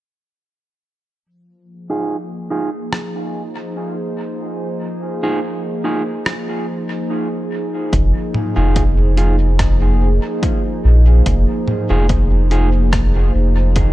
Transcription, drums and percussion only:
2.93 cross-stick
6.26 cross-stick
7.93 kick, closed hi-hat
8.34 mid tom
8.76 kick, closed hi-hat
9.17 closed hi-hat
9.59 kick, cross-stick, closed hi-hat
10.43 kick, closed hi-hat
11.26 kick, closed hi-hat
11.68 mid tom
12.09 kick, closed hi-hat
12.51 closed hi-hat
12.93 kick, cross-stick, closed hi-hat
13.76 kick, closed hi-hat

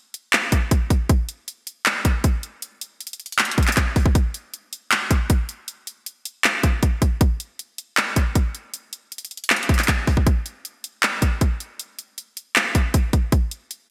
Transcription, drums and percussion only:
0.14 closed hi-hat
0.33 clap, closed hi-hat
0.52 kick, closed hi-hat
0.71 kick, closed hi-hat
0.90 kick, closed hi-hat
1.09 kick, closed hi-hat
1.29 closed hi-hat
1.48 closed hi-hat
1.67 closed hi-hat
1.86 clap, closed hi-hat
2.05 kick, closed hi-hat
2.24 kick, closed hi-hat
2.43 closed hi-hat
2.62 closed hi-hat
2.81 closed hi-hat
3.00 closed hi-hat
3.07 closed hi-hat
3.13 closed hi-hat
3.20 closed hi-hat
3.26 closed hi-hat
3.32 closed hi-hat
3.39 clap, closed hi-hat
3.45 closed hi-hat
3.51 closed hi-hat
3.58 kick, closed hi-hat
3.63 closed hi-hat
3.67 clap, closed hi-hat
3.72 closed hi-hat
3.77 kick, clap, closed hi-hat
3.96 kick, open hi-hat
4.06 kick
4.15 kick, closed hi-hat
4.34 closed hi-hat
4.54 closed hi-hat
4.73 closed hi-hat
4.92 clap, closed hi-hat
5.11 kick, closed hi-hat
5.30 kick, closed hi-hat
5.49 closed hi-hat
5.68 closed hi-hat
5.87 closed hi-hat
6.06 closed hi-hat
6.25 closed hi-hat
6.44 clap, closed hi-hat
6.63 kick, closed hi-hat
6.83 kick, closed hi-hat
7.02 kick, closed hi-hat
7.21 kick, closed hi-hat
7.40 closed hi-hat
7.59 closed hi-hat
7.78 closed hi-hat
7.97 clap, closed hi-hat
8.16 kick, closed hi-hat
8.35 kick, closed hi-hat
8.55 closed hi-hat
8.74 closed hi-hat
8.93 closed hi-hat
9.12 closed hi-hat
9.18 closed hi-hat
9.25 closed hi-hat
9.31 closed hi-hat
9.37 closed hi-hat
9.44 closed hi-hat
9.50 clap, closed hi-hat
9.56 closed hi-hat
9.63 closed hi-hat
9.69 kick, closed hi-hat
9.74 closed hi-hat
9.79 clap, closed hi-hat
9.83 closed hi-hat
9.88 kick, clap, closed hi-hat
10.07 kick, open hi-hat
10.17 kick
10.27 kick, closed hi-hat
10.46 closed hi-hat
10.65 closed hi-hat
10.84 closed hi-hat
11.03 clap, closed hi-hat
11.22 kick, closed hi-hat
11.41 kick, closed hi-hat
11.60 closed hi-hat
11.79 closed hi-hat
11.99 closed hi-hat
12.18 closed hi-hat
12.37 closed hi-hat
12.56 clap, closed hi-hat
12.75 kick, closed hi-hat
12.94 kick, closed hi-hat
13.13 kick, closed hi-hat
13.32 kick, closed hi-hat
13.51 closed hi-hat
13.71 closed hi-hat

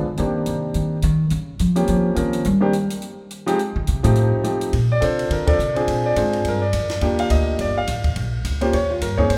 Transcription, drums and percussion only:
0.17 closed hi-hat
0.46 closed hi-hat
0.74 closed hi-hat
1.02 closed hi-hat
1.30 closed hi-hat
1.59 closed hi-hat
1.76 closed hi-hat
1.87 closed hi-hat
2.16 closed hi-hat
2.33 closed hi-hat
2.45 closed hi-hat
2.73 closed hi-hat
2.90 closed hi-hat
3.02 closed hi-hat
3.31 closed hi-hat
3.48 closed hi-hat
3.59 closed hi-hat
3.87 closed hi-hat
4.04 closed hi-hat
4.16 closed hi-hat
4.44 closed hi-hat
4.61 closed hi-hat
4.73 kick, ride
5.02 kick, hi-hat pedal, ride
5.19 ride
5.31 kick, ride
5.47 kick, ride
5.59 hi-hat pedal
5.76 ride
5.88 kick, ride
6.16 kick, hi-hat pedal, ride
6.33 ride
6.45 kick, ride
6.73 kick, hi-hat pedal, ride
6.90 snare, ride
7.01 kick, ride
7.19 ride
7.30 kick, hi-hat pedal, ride
7.59 kick, ride
7.87 kick, hi-hat pedal, ride
8.04 kick, ride
8.16 kick, ride
8.45 kick, hi-hat pedal, ride
8.61 ride
8.73 kick, ride
9.01 kick, hi-hat pedal, ride
9.18 kick
9.30 kick, ride

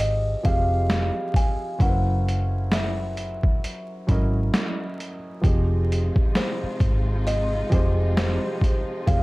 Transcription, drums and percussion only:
0.00 closed hi-hat
0.45 kick, closed hi-hat
0.90 snare, closed hi-hat
1.34 kick, closed hi-hat
1.80 kick, closed hi-hat
2.28 closed hi-hat
2.72 snare, closed hi-hat
3.17 closed hi-hat
3.43 kick
3.64 closed hi-hat
4.09 kick, closed hi-hat
4.54 snare, closed hi-hat
5.00 closed hi-hat
5.44 kick, closed hi-hat
5.92 closed hi-hat
6.16 kick
6.35 snare, closed hi-hat
6.80 kick, closed hi-hat
7.27 closed hi-hat
7.72 kick, closed hi-hat
8.17 snare, closed hi-hat
8.61 kick, closed hi-hat
9.07 kick, closed hi-hat

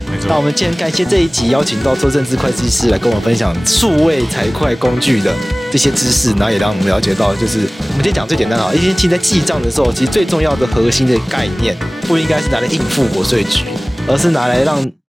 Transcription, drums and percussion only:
0.07 ride
0.19 ride
0.29 ride
0.50 ride
0.62 snare
0.73 ride
0.84 snare
0.94 snare, open hi-hat
1.06 snare
1.16 kick, ride
1.38 ride
1.59 snare, open hi-hat
1.71 snare
1.81 ride
1.93 snare
2.03 kick, ride
2.14 ride
2.25 ride
2.36 snare
2.46 snare, ride
2.57 ride
2.68 kick, ride
2.89 kick, ride
3.02 snare
3.12 ride
3.23 ride
3.33 snare, ride
3.45 kick
3.55 ride
3.67 ride
3.76 kick, ride
3.98 ride
4.10 snare
4.20 ride
4.31 snare
4.41 snare, ride
4.63 kick, ride
4.85 ride
5.07 snare, open hi-hat
5.19 snare
5.28 ride
5.40 snare
5.50 kick, ride
5.62 ride
5.72 ride
5.84 snare
5.94 snare, ride
6.05 ride
6.16 kick, ride
6.37 kick, ride
6.49 snare
6.59 ride
6.71 ride
6.80 snare, ride
6.92 kick
7.02 snare, open hi-hat
7.08 snare, open hi-hat
7.14 snare, open hi-hat
7.19 snare, open hi-hat
7.24 kick, ride
7.46 ride
7.58 snare
7.68 ride
7.80 snare
7.89 snare, ride
8.11 kick, ride
8.33 ride
8.55 snare, open hi-hat
8.67 snare
8.76 ride
8.88 snare
8.98 kick, ride
9.10 ride
9.20 ride
9.31 snare
9.41 snare, ride
9.54 ride
9.63 kick, ride
9.85 kick, ride
9.97 snare
10.07 ride
10.19 ride
10.28 snare, ride
10.40 kick
10.51 ride
10.62 ride
10.72 kick, ride
10.94 ride
11.05 snare
11.16 ride
11.27 snare
11.37 snare, ride
11.59 kick, ride
11.81 ride
12.02 snare, open hi-hat
12.15 snare
12.24 ride
12.36 snare
12.46 kick, ride
12.58 ride
12.68 snare, open hi-hat
12.79 snare, open hi-hat
12.89 snare, ride
13.02 ride
13.11 snare, open hi-hat
13.23 snare
13.34 ride
13.44 snare
13.55 kick, ride
13.66 ride
13.76 snare, ride
13.87 kick
13.98 ride
14.09 ride
14.19 snare, open hi-hat
14.32 snare
14.42 ride
14.53 snare, open hi-hat
14.64 snare, open hi-hat
14.74 snare, open hi-hat

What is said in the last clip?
没错。那我们今天感谢这一集邀请到周正之会计师来跟我们分享数位财会工具的这些知识，然后也让我们了解到，就是我们今天讲最简单的，一件其实在记账的时候，其实最重要的核心的概念，不应该是拿来应付国税局，而是拿来让